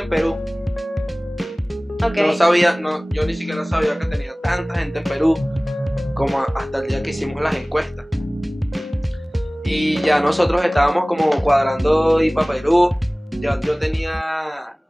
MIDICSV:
0, 0, Header, 1, 4, 480
1, 0, Start_track
1, 0, Tempo, 612245
1, 1567, Time_signature, 4, 2, 24, 8
1, 11141, End_track
2, 0, Start_track
2, 0, Title_t, "Tine electric piano"
2, 0, Program_c, 0, 4
2, 0, Note_on_c, 0, 56, 52
2, 0, Note_on_c, 0, 58, 54
2, 0, Note_on_c, 0, 65, 59
2, 0, Note_on_c, 0, 70, 96
2, 125, Note_on_c, 0, 73, 93
2, 140, Note_off_c, 0, 70, 0
2, 590, Note_off_c, 0, 73, 0
2, 599, Note_on_c, 0, 73, 101
2, 826, Note_off_c, 0, 73, 0
2, 849, Note_on_c, 0, 72, 98
2, 1095, Note_off_c, 0, 72, 0
2, 1095, Note_on_c, 0, 70, 86
2, 1201, Note_off_c, 0, 70, 0
2, 1332, Note_on_c, 0, 68, 83
2, 1400, Note_off_c, 0, 68, 0
2, 1486, Note_on_c, 0, 68, 81
2, 1532, Note_off_c, 0, 56, 0
2, 1535, Note_off_c, 0, 58, 0
2, 1537, Note_off_c, 0, 65, 0
2, 1563, Note_on_c, 0, 54, 54
2, 1565, Note_on_c, 0, 58, 51
2, 1573, Note_on_c, 0, 63, 61
2, 2494, Note_off_c, 0, 54, 0
2, 2495, Note_off_c, 0, 58, 0
2, 2499, Note_off_c, 0, 63, 0
2, 2529, Note_on_c, 0, 53, 53
2, 2534, Note_on_c, 0, 57, 47
2, 2539, Note_on_c, 0, 63, 60
2, 2892, Note_off_c, 0, 68, 0
2, 3002, Note_on_c, 0, 71, 91
2, 3217, Note_off_c, 0, 53, 0
2, 3219, Note_off_c, 0, 57, 0
2, 3222, Note_off_c, 0, 63, 0
2, 3478, Note_on_c, 0, 70, 94
2, 3499, Note_off_c, 0, 71, 0
2, 3931, Note_off_c, 0, 70, 0
2, 3962, Note_on_c, 0, 73, 92
2, 4209, Note_on_c, 0, 49, 54
2, 4212, Note_on_c, 0, 56, 49
2, 4219, Note_on_c, 0, 48, 64
2, 4434, Note_off_c, 0, 73, 0
2, 4443, Note_on_c, 0, 73, 99
2, 4678, Note_on_c, 0, 72, 97
2, 4692, Note_off_c, 0, 73, 0
2, 4897, Note_off_c, 0, 49, 0
2, 4898, Note_off_c, 0, 56, 0
2, 4902, Note_off_c, 0, 48, 0
2, 4917, Note_on_c, 0, 70, 88
2, 4930, Note_off_c, 0, 72, 0
2, 5160, Note_on_c, 0, 68, 81
2, 5170, Note_off_c, 0, 70, 0
2, 5303, Note_off_c, 0, 68, 0
2, 5312, Note_on_c, 0, 68, 77
2, 5400, Note_on_c, 0, 67, 56
2, 5404, Note_on_c, 0, 56, 52
2, 5411, Note_on_c, 0, 63, 60
2, 5747, Note_off_c, 0, 67, 0
2, 5749, Note_off_c, 0, 56, 0
2, 5753, Note_off_c, 0, 63, 0
2, 6372, Note_on_c, 0, 56, 57
2, 6374, Note_on_c, 0, 60, 54
2, 6379, Note_on_c, 0, 62, 63
2, 6725, Note_off_c, 0, 68, 0
2, 6840, Note_on_c, 0, 72, 88
2, 7058, Note_off_c, 0, 56, 0
2, 7059, Note_off_c, 0, 60, 0
2, 7062, Note_off_c, 0, 62, 0
2, 7323, Note_on_c, 0, 70, 91
2, 7338, Note_off_c, 0, 72, 0
2, 7566, Note_on_c, 0, 54, 59
2, 7568, Note_on_c, 0, 56, 48
2, 7571, Note_on_c, 0, 65, 65
2, 7573, Note_on_c, 0, 61, 53
2, 7804, Note_on_c, 0, 73, 88
2, 7819, Note_off_c, 0, 70, 0
2, 8268, Note_off_c, 0, 73, 0
2, 8278, Note_on_c, 0, 73, 89
2, 8525, Note_on_c, 0, 72, 90
2, 8530, Note_off_c, 0, 73, 0
2, 8757, Note_on_c, 0, 70, 84
2, 8774, Note_off_c, 0, 72, 0
2, 8990, Note_on_c, 0, 73, 84
2, 9010, Note_off_c, 0, 70, 0
2, 9139, Note_on_c, 0, 72, 84
2, 9156, Note_off_c, 0, 73, 0
2, 9215, Note_off_c, 0, 54, 0
2, 9216, Note_off_c, 0, 56, 0
2, 9218, Note_off_c, 0, 65, 0
2, 9219, Note_off_c, 0, 61, 0
2, 9235, Note_on_c, 0, 58, 55
2, 9236, Note_on_c, 0, 60, 53
2, 9244, Note_on_c, 0, 66, 60
2, 9930, Note_off_c, 0, 58, 0
2, 9931, Note_off_c, 0, 60, 0
2, 9934, Note_off_c, 0, 66, 0
2, 10442, Note_on_c, 0, 58, 52
2, 10444, Note_on_c, 0, 60, 50
2, 10449, Note_on_c, 0, 66, 56
2, 10558, Note_off_c, 0, 72, 0
2, 10660, Note_off_c, 0, 58, 0
2, 10661, Note_off_c, 0, 60, 0
2, 10664, Note_off_c, 0, 66, 0
2, 11141, End_track
3, 0, Start_track
3, 0, Title_t, "Upright bass"
3, 0, Program_c, 1, 32
3, 0, Note_on_c, 1, 30, 95
3, 489, Note_off_c, 1, 30, 0
3, 855, Note_on_c, 1, 30, 88
3, 1050, Note_off_c, 1, 30, 0
3, 1330, Note_on_c, 1, 37, 85
3, 1527, Note_off_c, 1, 37, 0
3, 3489, Note_on_c, 1, 34, 94
3, 4329, Note_off_c, 1, 34, 0
3, 4691, Note_on_c, 1, 34, 88
3, 4888, Note_off_c, 1, 34, 0
3, 5175, Note_on_c, 1, 30, 83
3, 5370, Note_off_c, 1, 30, 0
3, 5410, Note_on_c, 1, 29, 101
3, 6250, Note_off_c, 1, 29, 0
3, 6369, Note_on_c, 1, 34, 98
3, 6566, Note_off_c, 1, 34, 0
3, 6610, Note_on_c, 1, 32, 86
3, 6806, Note_off_c, 1, 32, 0
3, 7089, Note_on_c, 1, 40, 81
3, 7286, Note_off_c, 1, 40, 0
3, 7332, Note_on_c, 1, 39, 98
3, 8170, Note_off_c, 1, 39, 0
3, 9005, Note_on_c, 1, 33, 88
3, 9204, Note_off_c, 1, 33, 0
3, 9250, Note_on_c, 1, 32, 102
3, 10090, Note_off_c, 1, 32, 0
3, 10208, Note_on_c, 1, 44, 97
3, 10406, Note_off_c, 1, 44, 0
3, 10451, Note_on_c, 1, 32, 91
3, 10648, Note_off_c, 1, 32, 0
3, 10688, Note_on_c, 1, 36, 76
3, 10813, Note_off_c, 1, 36, 0
3, 10928, Note_on_c, 1, 39, 81
3, 11053, Note_off_c, 1, 39, 0
3, 11079, Note_on_c, 1, 38, 86
3, 11141, Note_off_c, 1, 38, 0
3, 11141, End_track
4, 0, Start_track
4, 0, Title_t, "Drums"
4, 131, Note_on_c, 9, 42, 90
4, 134, Note_on_c, 9, 38, 116
4, 210, Note_off_c, 9, 42, 0
4, 213, Note_off_c, 9, 38, 0
4, 367, Note_on_c, 9, 42, 65
4, 446, Note_off_c, 9, 42, 0
4, 524, Note_on_c, 9, 36, 96
4, 603, Note_off_c, 9, 36, 0
4, 614, Note_on_c, 9, 42, 78
4, 692, Note_off_c, 9, 42, 0
4, 761, Note_on_c, 9, 36, 82
4, 839, Note_off_c, 9, 36, 0
4, 853, Note_on_c, 9, 42, 74
4, 932, Note_off_c, 9, 42, 0
4, 1083, Note_on_c, 9, 42, 78
4, 1095, Note_on_c, 9, 38, 100
4, 1161, Note_off_c, 9, 42, 0
4, 1174, Note_off_c, 9, 38, 0
4, 1242, Note_on_c, 9, 36, 85
4, 1321, Note_off_c, 9, 36, 0
4, 1335, Note_on_c, 9, 42, 70
4, 1413, Note_off_c, 9, 42, 0
4, 1564, Note_on_c, 9, 42, 86
4, 1568, Note_on_c, 9, 36, 104
4, 1643, Note_off_c, 9, 42, 0
4, 1646, Note_off_c, 9, 36, 0
4, 1804, Note_on_c, 9, 42, 60
4, 1883, Note_off_c, 9, 42, 0
4, 1955, Note_on_c, 9, 42, 47
4, 2033, Note_off_c, 9, 42, 0
4, 2046, Note_on_c, 9, 42, 93
4, 2049, Note_on_c, 9, 38, 111
4, 2125, Note_off_c, 9, 42, 0
4, 2127, Note_off_c, 9, 38, 0
4, 2281, Note_on_c, 9, 42, 64
4, 2359, Note_off_c, 9, 42, 0
4, 2439, Note_on_c, 9, 36, 92
4, 2518, Note_off_c, 9, 36, 0
4, 2519, Note_on_c, 9, 42, 79
4, 2524, Note_on_c, 9, 36, 91
4, 2598, Note_off_c, 9, 42, 0
4, 2603, Note_off_c, 9, 36, 0
4, 2760, Note_on_c, 9, 42, 76
4, 2839, Note_off_c, 9, 42, 0
4, 2911, Note_on_c, 9, 36, 86
4, 2990, Note_off_c, 9, 36, 0
4, 2994, Note_on_c, 9, 42, 78
4, 3006, Note_on_c, 9, 38, 100
4, 3072, Note_off_c, 9, 42, 0
4, 3084, Note_off_c, 9, 38, 0
4, 3159, Note_on_c, 9, 36, 84
4, 3237, Note_off_c, 9, 36, 0
4, 3244, Note_on_c, 9, 36, 92
4, 3248, Note_on_c, 9, 42, 66
4, 3322, Note_off_c, 9, 36, 0
4, 3327, Note_off_c, 9, 42, 0
4, 3486, Note_on_c, 9, 36, 96
4, 3487, Note_on_c, 9, 42, 85
4, 3565, Note_off_c, 9, 36, 0
4, 3565, Note_off_c, 9, 42, 0
4, 3720, Note_on_c, 9, 42, 58
4, 3730, Note_on_c, 9, 36, 92
4, 3799, Note_off_c, 9, 42, 0
4, 3808, Note_off_c, 9, 36, 0
4, 3963, Note_on_c, 9, 42, 91
4, 3966, Note_on_c, 9, 38, 107
4, 4041, Note_off_c, 9, 42, 0
4, 4044, Note_off_c, 9, 38, 0
4, 4198, Note_on_c, 9, 42, 65
4, 4276, Note_off_c, 9, 42, 0
4, 4361, Note_on_c, 9, 36, 94
4, 4439, Note_off_c, 9, 36, 0
4, 4446, Note_on_c, 9, 42, 78
4, 4524, Note_off_c, 9, 42, 0
4, 4599, Note_on_c, 9, 36, 88
4, 4677, Note_off_c, 9, 36, 0
4, 4686, Note_on_c, 9, 42, 77
4, 4764, Note_off_c, 9, 42, 0
4, 4918, Note_on_c, 9, 42, 76
4, 4930, Note_on_c, 9, 38, 97
4, 4996, Note_off_c, 9, 42, 0
4, 5009, Note_off_c, 9, 38, 0
4, 5082, Note_on_c, 9, 36, 86
4, 5160, Note_off_c, 9, 36, 0
4, 5171, Note_on_c, 9, 42, 71
4, 5250, Note_off_c, 9, 42, 0
4, 5408, Note_on_c, 9, 36, 98
4, 5409, Note_on_c, 9, 42, 87
4, 5487, Note_off_c, 9, 36, 0
4, 5488, Note_off_c, 9, 42, 0
4, 5649, Note_on_c, 9, 42, 61
4, 5727, Note_off_c, 9, 42, 0
4, 5892, Note_on_c, 9, 42, 89
4, 5895, Note_on_c, 9, 38, 113
4, 5971, Note_off_c, 9, 42, 0
4, 5974, Note_off_c, 9, 38, 0
4, 6127, Note_on_c, 9, 42, 65
4, 6206, Note_off_c, 9, 42, 0
4, 6369, Note_on_c, 9, 36, 89
4, 6369, Note_on_c, 9, 42, 78
4, 6447, Note_off_c, 9, 36, 0
4, 6447, Note_off_c, 9, 42, 0
4, 6613, Note_on_c, 9, 42, 74
4, 6691, Note_off_c, 9, 42, 0
4, 6757, Note_on_c, 9, 36, 91
4, 6835, Note_off_c, 9, 36, 0
4, 6847, Note_on_c, 9, 42, 74
4, 6860, Note_on_c, 9, 38, 95
4, 6926, Note_off_c, 9, 42, 0
4, 6938, Note_off_c, 9, 38, 0
4, 7003, Note_on_c, 9, 36, 85
4, 7081, Note_off_c, 9, 36, 0
4, 7087, Note_on_c, 9, 36, 93
4, 7095, Note_on_c, 9, 42, 75
4, 7166, Note_off_c, 9, 36, 0
4, 7173, Note_off_c, 9, 42, 0
4, 7328, Note_on_c, 9, 36, 100
4, 7328, Note_on_c, 9, 42, 85
4, 7406, Note_off_c, 9, 42, 0
4, 7407, Note_off_c, 9, 36, 0
4, 7565, Note_on_c, 9, 42, 61
4, 7572, Note_on_c, 9, 36, 90
4, 7643, Note_off_c, 9, 42, 0
4, 7650, Note_off_c, 9, 36, 0
4, 7809, Note_on_c, 9, 42, 94
4, 7812, Note_on_c, 9, 38, 113
4, 7888, Note_off_c, 9, 42, 0
4, 7891, Note_off_c, 9, 38, 0
4, 8047, Note_on_c, 9, 42, 67
4, 8126, Note_off_c, 9, 42, 0
4, 8201, Note_on_c, 9, 36, 93
4, 8279, Note_off_c, 9, 36, 0
4, 8290, Note_on_c, 9, 42, 80
4, 8368, Note_off_c, 9, 42, 0
4, 8439, Note_on_c, 9, 36, 84
4, 8518, Note_off_c, 9, 36, 0
4, 8529, Note_on_c, 9, 42, 72
4, 8608, Note_off_c, 9, 42, 0
4, 8767, Note_on_c, 9, 42, 75
4, 8780, Note_on_c, 9, 38, 100
4, 8845, Note_off_c, 9, 42, 0
4, 8858, Note_off_c, 9, 38, 0
4, 8922, Note_on_c, 9, 36, 86
4, 9001, Note_off_c, 9, 36, 0
4, 9010, Note_on_c, 9, 42, 72
4, 9088, Note_off_c, 9, 42, 0
4, 9247, Note_on_c, 9, 36, 97
4, 9247, Note_on_c, 9, 42, 79
4, 9325, Note_off_c, 9, 36, 0
4, 9326, Note_off_c, 9, 42, 0
4, 9487, Note_on_c, 9, 42, 60
4, 9566, Note_off_c, 9, 42, 0
4, 9636, Note_on_c, 9, 42, 49
4, 9714, Note_off_c, 9, 42, 0
4, 9726, Note_on_c, 9, 42, 90
4, 9729, Note_on_c, 9, 38, 120
4, 9805, Note_off_c, 9, 42, 0
4, 9807, Note_off_c, 9, 38, 0
4, 9961, Note_on_c, 9, 42, 65
4, 10039, Note_off_c, 9, 42, 0
4, 10122, Note_on_c, 9, 36, 96
4, 10200, Note_off_c, 9, 36, 0
4, 10206, Note_on_c, 9, 36, 83
4, 10206, Note_on_c, 9, 42, 78
4, 10285, Note_off_c, 9, 36, 0
4, 10285, Note_off_c, 9, 42, 0
4, 10443, Note_on_c, 9, 42, 75
4, 10521, Note_off_c, 9, 42, 0
4, 10592, Note_on_c, 9, 36, 85
4, 10670, Note_off_c, 9, 36, 0
4, 10678, Note_on_c, 9, 42, 78
4, 10691, Note_on_c, 9, 38, 108
4, 10757, Note_off_c, 9, 42, 0
4, 10769, Note_off_c, 9, 38, 0
4, 10841, Note_on_c, 9, 36, 90
4, 10920, Note_off_c, 9, 36, 0
4, 10924, Note_on_c, 9, 36, 90
4, 10930, Note_on_c, 9, 42, 70
4, 11003, Note_off_c, 9, 36, 0
4, 11008, Note_off_c, 9, 42, 0
4, 11141, End_track
0, 0, End_of_file